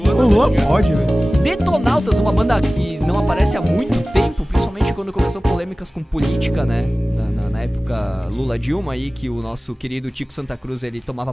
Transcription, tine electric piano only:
0.04 1.02 A#3 medium
0.04 1.02 D#4 medium
0.04 1.02 G#4 medium
0.04 1.03 C#5 medium
0.32 0.56 C5 medium
0.58 0.82 F5 medium
0.84 1.31 D#5 medium
1.07 2.05 A#3 medium
1.07 2.05 D#4 medium
1.07 2.05 G#4 medium
1.07 1.33 C#5 medium
1.34 1.59 C#5 medium
1.62 1.76 F5 medium
2.10 3.07 A#3 medium
2.10 3.07 D#4 medium
2.10 3.08 G#4 medium
2.10 3.08 D#5 medium
3.03 3.14 G5 medium
3.13 4.10 A#3 medium
3.13 4.10 D#4 medium
3.13 3.81 G#4 medium
3.13 3.67 D#5 medium
3.13 3.27 G#5 medium
3.29 3.40 A#5 medium
3.41 3.48 G#5 medium
3.51 3.57 F#5 medium
3.60 3.66 F5 medium
3.69 3.79 D#5 medium
3.82 3.92 G#4 soft
3.92 4.04 C5 medium
4.06 4.15 F5 medium
4.16 4.24 F4 medium
4.16 4.24 G#4 medium
4.16 4.24 A#4 medium
4.16 4.24 F5 medium
4.16 4.24 G#5 medium
4.16 4.24 A#5 medium
4.54 4.62 F4 medium
4.54 4.62 G#4 medium
4.54 4.63 A#4 medium
4.54 4.62 F5 medium
4.54 4.63 G#5 medium
4.54 4.63 A#5 medium
4.80 4.88 F4 medium
4.80 4.88 G#4 medium
4.80 4.88 A#4 medium
4.80 4.88 F5 medium
4.80 4.89 G#5 medium
4.80 4.89 A#5 medium
5.18 5.27 F4 medium
5.18 5.27 G#4 medium
5.18 5.27 A#4 medium
5.18 5.27 F5 medium
5.18 5.27 G#5 medium
5.18 5.27 A#5 medium
5.44 5.53 F4 medium
5.44 5.53 G#4 medium
5.44 5.53 A#4 medium
5.44 5.52 F5 medium
5.44 5.53 G#5 medium
5.44 5.53 A#5 medium
6.18 9.47 A#3 medium
6.18 9.49 D#4 medium
6.22 9.51 G#4 medium
6.22 9.53 C#5 medium

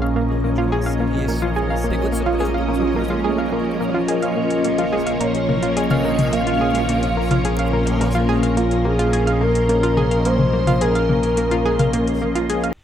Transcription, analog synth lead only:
4.08 5.22 D#5 loud
5.20 5.78 C#5 medium
5.76 6.34 D#5 loud
6.32 7.17 F5 loud
8.57 8.87 F4 medium
8.85 9.43 G#4 loud
9.41 10.27 A#4 loud
10.26 10.83 C5 loud
10.82 12.50 A#4 loud

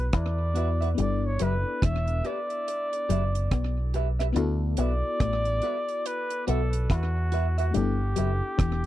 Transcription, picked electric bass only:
0.00 0.10 B1 medium
0.14 0.94 E2 loud
0.99 1.37 G1 medium
1.40 1.64 F#1 medium
1.83 2.21 E1 medium
3.09 3.48 F#1 medium
3.52 4.32 B1 medium
4.36 4.75 D2 loud
4.78 5.02 B1 medium
5.21 5.60 A1 loud
6.48 6.87 B1 medium
6.90 7.71 E2 medium
7.76 8.14 G1 loud
8.18 8.41 F#1 medium
8.59 8.87 E1 medium

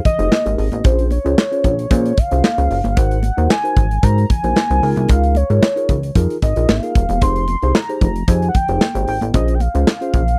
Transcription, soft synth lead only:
0.06 0.55 D#5 loud
0.59 0.87 D#5 medium
0.85 1.11 C5 loud
1.12 2.20 C#5 loud
2.18 2.99 F5 loud
2.97 3.50 F#5 loud
3.51 4.05 G#5 loud
4.04 4.32 A#5 loud
4.30 5.12 G#5 loud
5.10 5.38 F5 loud
5.37 6.16 C#5 loud
6.43 6.71 D#5 loud
6.70 7.22 F5 medium
7.23 7.77 C6 loud
7.76 8.31 A#5 loud
8.29 8.48 G#5 loud
8.49 8.57 F#5 medium
8.56 9.08 G5 loud
9.08 9.20 G5 medium
9.35 9.56 D#5 loud
9.54 9.62 G5 medium
9.61 10.38 F5 loud

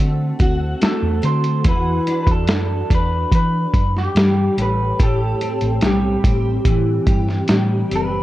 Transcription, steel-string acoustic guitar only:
0.00 1.64 D3 medium
0.00 0.80 A3 medium
0.00 1.21 C4 medium
0.00 0.38 F#4 medium
0.39 1.65 F#4 medium
0.81 1.73 A3 medium
1.22 1.73 C4 medium
1.65 5.15 E3 medium
1.65 3.74 F#4 medium
2.07 2.89 D4 medium
2.90 4.65 D4 soft
4.16 5.02 G3 medium
4.58 4.98 A2 medium
4.99 8.22 A2 medium
4.99 7.08 G4 medium
5.41 6.24 C4 soft
5.84 7.50 G3 medium
6.25 7.91 C4 medium
6.67 8.22 E3 medium
7.08 8.22 G4 medium
7.50 8.22 G3 medium
7.92 8.22 C4 medium

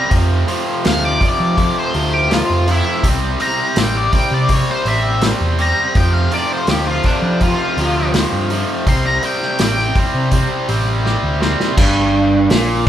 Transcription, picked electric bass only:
0.12 0.42 F2 medium
0.86 1.16 D2 medium
1.40 1.71 F3 medium
1.95 2.41 D2 medium
2.50 2.80 F2 medium
3.04 3.35 C2 medium
3.77 4.08 A1 medium
4.31 4.62 C3 medium
4.85 5.32 A1 medium
5.41 5.71 E2 medium
5.95 6.26 F2 medium
6.68 6.99 D2 medium
7.22 7.53 F3 medium
7.77 8.24 D2 loud
8.32 8.63 G2 medium
8.86 9.17 C2 medium
9.60 9.91 A1 medium
10.14 10.45 C3 medium
10.69 11.15 A1 medium
11.23 11.54 D2 medium
11.77 12.46 G1 loud
12.51 12.85 A#1 medium

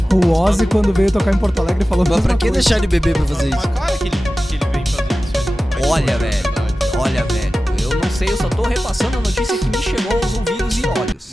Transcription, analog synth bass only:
0.11 0.19 A#1 medium
0.35 0.44 A#1 medium
0.47 0.56 A#1 medium
0.59 0.68 A#1 medium
0.84 0.93 A#1 medium
0.96 1.05 A#1 loud
1.08 1.17 A#1 medium
1.32 1.41 A#1 medium
1.44 1.54 C2 medium
1.57 1.66 A#1 medium
1.81 1.90 A#1 medium
1.93 2.03 A#1 loud
2.06 2.15 A#1 medium
2.30 2.39 A#1 medium
2.42 2.51 A#1 loud
2.55 2.63 A#1 medium
2.79 2.88 A#1 medium
2.91 3.00 A#1 loud
3.03 3.12 A#1 medium
3.28 3.37 A#1 medium
3.40 3.49 C2 medium
3.52 3.61 A#1 medium
3.76 3.85 G#1 medium
3.88 3.98 G#1 loud
4.01 4.10 G#1 medium
4.25 4.34 G#1 medium
4.37 4.46 G#1 loud
4.50 4.58 G#1 medium
4.74 4.83 G#1 medium
4.86 4.95 G#1 loud
4.98 5.07 G#1 medium
5.23 5.32 G#1 medium
5.35 5.44 A#1 loud
5.47 5.56 G#1 medium
5.72 5.80 G#1 medium
5.83 5.93 G#1 loud
5.96 6.05 G#1 medium
6.20 6.29 G#1 medium
6.32 6.42 G#1 medium
6.45 6.53 G#1 medium
6.69 6.78 G#1 medium
6.81 6.90 G#1 loud
6.93 7.02 G#1 medium
7.18 7.27 G#1 medium
7.30 7.39 A#1 medium
7.42 7.51 G#1 medium
7.67 7.75 F#1 medium
7.78 7.88 F#1 loud
7.91 8.00 F#1 medium
8.15 8.24 F#1 medium
8.27 8.37 F#1 medium
8.40 8.49 F#1 medium
8.64 8.73 F#1 medium
8.76 8.85 F#1 medium
8.89 8.97 F#1 medium
9.13 9.22 F#1 medium
9.25 9.34 G#1 medium
9.37 9.46 F#1 medium
9.62 9.71 F#1 medium
9.74 9.83 F#1 loud
9.86 9.95 F#1 medium
10.11 10.19 F#1 medium
10.22 10.32 F#1 loud
10.35 10.44 F#1 medium
10.59 10.68 F#1 medium
10.71 10.81 F#1 loud
10.84 10.93 F#1 medium
11.08 11.12 F#1 medium

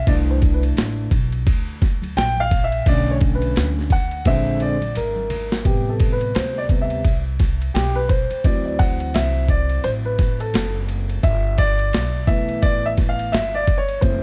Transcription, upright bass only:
0.07 0.74 C2 loud
0.77 1.10 A1 loud
1.11 1.45 B1 medium
1.47 2.13 D2 medium
2.17 2.83 A#1 medium
2.86 3.53 B1 loud
3.57 4.23 D2 medium
4.26 4.92 A#1 medium
4.96 5.62 G#1 medium
5.65 6.32 A1 loud
6.36 7.02 D2 medium
7.05 7.71 C2 medium
7.75 8.28 B1 medium
8.31 muted upright bass stroke medium
8.45 9.11 D2 loud
9.15 9.81 C2 medium
9.84 10.50 A1 medium
10.54 11.20 F#1 medium
11.24 11.90 G1 loud
11.94 12.60 B1 medium
12.63 13.29 A1 medium
13.33 13.99 G1 medium
14.03 14.23 F#1 loud

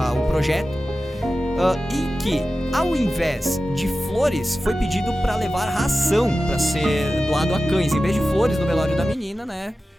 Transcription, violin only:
0.00 0.17 G#4 medium
0.15 0.67 A#4 medium
0.68 1.22 C5 medium
1.21 1.76 A#4 medium
1.75 2.32 G#4 medium
2.30 3.46 C5 medium
3.44 4.52 A#4 medium
4.64 5.78 F#5 medium
5.76 6.87 F5 medium
6.86 7.94 D#5 medium
7.93 9.14 C#5 medium

